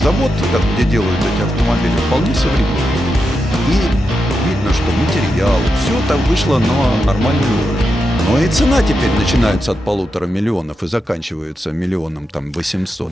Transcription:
<<
  \new Staff \with { instrumentName = "Analog synth pad" } { \time 4/4 \key c \minor \tempo 4 = 154 <aes ees' bes'>1 | r4 <aes ees' bes'>2. | r1 | r1 |
<aes ees' bes'>1 | r4 <aes ees' bes'>2. | r1 | }
  \new Staff \with { instrumentName = "Distorted electric guitar" } { \clef bass \time 4/4 \key c \minor <aes, ees aes>8 <aes, ees>8 <f, c f>8 <aes, ees aes>8 <aes, ees>8 <f, c f>8 <aes, ees aes>8 <aes, ees>8 | <bes, f bes>4 <ees bes ees'>8 <aes, ees>8 <c g c'>8 <aes, ees aes>8 <c g c'>8 <f, c f>8 | <c, g, c>8 <c, g,>8 <bes, f bes>8 <c, g, c>8 <c, g,>8 <bes, f bes>8 <c, g, c>8 <c, g,>8 | <ees, bes, ees>4 <g, d g>8 <c, g,>8 <bes, f bes>8 <c g c'>8 <c, g, c>4 |
<aes, ees aes>8 <aes, ees>8 <f, c f>8 <aes, ees aes>8 <aes, ees>8 <f, c f>8 <aes, ees aes>8 <aes, ees>8 | <bes, f bes>4 <ees bes ees'>8 <aes, ees>8 <c g c'>8 <aes, ees aes>8 <c g c'>8 <f, c f>8 | <c, g, c>8 r2. r8 | }
  \new Staff \with { instrumentName = "Overdriven electric guitar" } { \clef bass \time 4/4 \key c \minor <aes, ees aes>8 <aes, ees>8 <f, c f>8 <aes, ees aes>8 <aes, ees>8 <f, c f>8 <aes, ees aes>8 <aes, ees>8 | <bes, f bes>4 <ees bes ees'>8 <aes, ees>8 <c g c'>8 <aes, ees aes>8 <c g c'>8 <f, c f>8 | <c, g, c>8 <c, g,>8 <bes, f bes>8 <c, g, c>8 <c, g,>8 <bes, f bes>8 <c, g, c>8 <c, g,>8 | <ees, bes, ees>4 <g, d g>8 <c, g,>8 <bes, f bes>8 <c g c'>8 <c, g, c>4 |
<aes, ees aes>8 <aes, ees>8 <f, c f>8 <aes, ees aes>8 <aes, ees>8 <f, c f>8 <aes, ees aes>8 <aes, ees>8 | <bes, f bes>4 <ees bes ees'>8 <aes, ees>8 <c g c'>8 <aes, ees aes>8 <c g c'>8 <f, c f>8 | <c, g, c>8 r2. r8 | }
  \new Staff \with { instrumentName = "Overdriven electric guitar" } { \clef bass \time 4/4 \key c \minor <aes, ees aes>8 <aes, ees>8 <f, c f>8 <aes, ees aes>8 <aes, ees>8 <f, c f>8 <aes, ees aes>8 <aes, ees>8 | <bes, f bes>4 <ees bes ees'>8 <aes, ees>8 <c g c'>8 <aes, ees aes>8 <c g c'>8 <f, c f>8 | <c, g, c>8 <c, g,>8 <bes, f bes>8 <c, g, c>8 <c, g,>8 <bes, f bes>8 <c, g, c>8 <c, g,>8 | <ees, bes, ees>4 <g, d g>8 <c, g,>8 <bes, f bes>8 <c g c'>8 <c, g, c>4 |
<aes, ees aes>8 <aes, ees>8 <f, c f>8 <aes, ees aes>8 <aes, ees>8 <f, c f>8 <aes, ees aes>8 <aes, ees>8 | <bes, f bes>4 <ees bes ees'>8 <aes, ees>8 <c g c'>8 <aes, ees aes>8 <c g c'>8 <f, c f>8 | <c, g, c g ees'>8 r2. r8 | }
  \new Staff \with { instrumentName = "Picked electric bass" } { \clef bass \time 4/4 \key c \minor aes,,8 aes,,8 f,,8 aes,,8 aes,,8 f,,8 aes,,8 aes,,8 | bes,,4 ees,8 aes,,8 c,8 aes,,8 c,8 f,,8 | c,,8 c,,8 bes,,8 c,,8 c,,8 bes,,8 c,,8 c,,8 | ees,,4 g,,8 c,,8 bes,,8 c,8 c,,4 |
aes,,8 aes,,8 f,,8 aes,,8 aes,,8 f,,8 aes,,8 aes,,8 | bes,,4 ees,8 aes,,8 c,8 aes,,8 c,8 f,,8 | c,,8 r2. r8 | }
  \new DrumStaff \with { instrumentName = "Drums" } \drummode { \time 4/4 <cymc bd>8 cymc16 sn16 <cymc sn>8 <cymc bd>8 <cymc bd>8 cymc8 <cymc sn>8 cymc8 | <cymc bd>8 cymc16 sn16 <cymc sn>8 cymc8 <cymc bd>8 <cymc bd>8 sn8 sn8 | <cymc bd>8 cymc8 <cymc sn>8 <cymc bd>8 <cymc bd>8 cymc8 <cymc sn>8 cymc8 | <cymc bd>8 cymc8 <cymc sn>8 cymc8 <cymc bd>8 <cymc bd>8 <cymc sn>8 cymc8 |
<cymc bd>8 cymc8 <cymc sn>8 <cymc bd>8 <cymc bd>8 cymc8 <cymc sn>8 cymc8 | <cymc bd>8 cymc8 <cymc sn>8 cymc8 <cymc bd>8 <cymc bd>8 sn8 tomfh8 | <cymc bd>4 r4 r4 r4 | }
>>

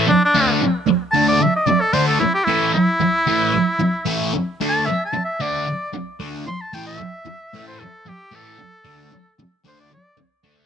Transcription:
<<
  \new Staff \with { instrumentName = "Oboe" } { \time 4/4 \key d \major \tempo 4 = 113 \tuplet 3/2 { d'8 d'8. r16 } r4 a''16 d''16 e''16 dis''16 d''16 a'16 c''16 a'16 | e'16 g'16 e'8 e'2. | \tuplet 3/2 { r4 a''8 e''8 a''8 e''8 } d''4 r4 | c'''16 a''16 g''16 e''4. c''16 a'8 g'8 a'8~ |
a'4. r8 c''16 d''16 d''8 r4 | }
  \new Staff \with { instrumentName = "Distorted electric guitar" } { \time 4/4 \key d \major r8 <d a d'>8 r4 <d a d'>8 r4 <d a d'>8 | r8 <a, e a>8 r4 <a, e a>8 r4 <a, e a>8 | r8 <d a d'>8 r4 <d a d'>8 r4 <d a d'>8 | r8 <a, e a>8 r4 <a, e a>8 r4 <a, e a>8 |
r8 <d a d'>8 r4 <d a d'>8 r4 <d a d'>8 | }
>>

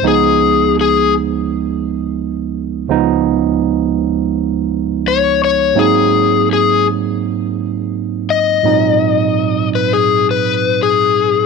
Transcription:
<<
  \new Staff \with { instrumentName = "Electric slide guitar" } { \time 4/4 \key des \major \tempo 4 = 84 aes'4 aes'8 r2 r8 | r2. des''8 des''8 | aes'4 aes'8 r2 ees''8~ | ees''4. ces''16 aes'8 ces''8. aes'4 | }
  \new Staff \with { instrumentName = "Tine electric piano" } { \clef bass \time 4/4 \key des \major <des, f aes ces' ees'>1 | <des, f aes ces' ees'>1 | <aes, ges bes c' ees'>1 | <aes, bes, ges c' ees'>1 | }
>>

